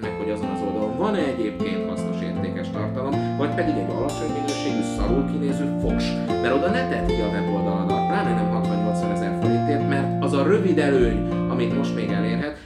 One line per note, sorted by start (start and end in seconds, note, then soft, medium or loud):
0.02 2.36 F2 medium
0.02 0.81 A4 medium
0.43 1.19 C4 soft
0.82 3.09 C5 soft
1.20 3.13 C4 soft
1.60 3.09 A3 medium
1.98 4.12 F3 medium
2.36 2.74 G2 medium
2.74 3.13 A2 medium
3.12 6.27 A#2 medium
3.12 3.89 F4 medium
3.52 4.28 D4 medium
3.90 4.09 F4 soft
4.09 6.27 G4 soft
4.29 4.48 C4 medium
4.48 5.47 D4 medium
4.69 5.88 A#3 medium
5.08 6.23 F3 medium
5.49 6.24 D4 medium
5.89 6.24 A#3 medium
6.28 9.41 F2 medium
6.28 7.08 F4 medium
6.68 8.23 F3 medium
7.09 7.87 A4 medium
7.47 9.41 C4 soft
7.90 8.64 G4 medium
8.25 9.01 F3 medium
8.64 9.41 F4 medium
9.02 9.36 F3 medium
9.42 12.42 A#2 medium
9.42 12.42 F4 medium
9.80 11.30 F3 medium
10.56 10.95 D4 soft
10.95 12.42 D4 soft
11.31 12.08 F3 medium
11.70 12.42 A#3 soft
12.09 12.42 F3 medium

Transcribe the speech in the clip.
meg, hogy azon az oldalon van-e egyébként hasznos értékes tartalom, vagy pedig egy alacsony minőségű, szarul kinéző fos. Mert oda ne tedd ki a weboldaladat, pláne nem 60-80 ezer forintért, mert az a rövid előny, amit most még elérhet,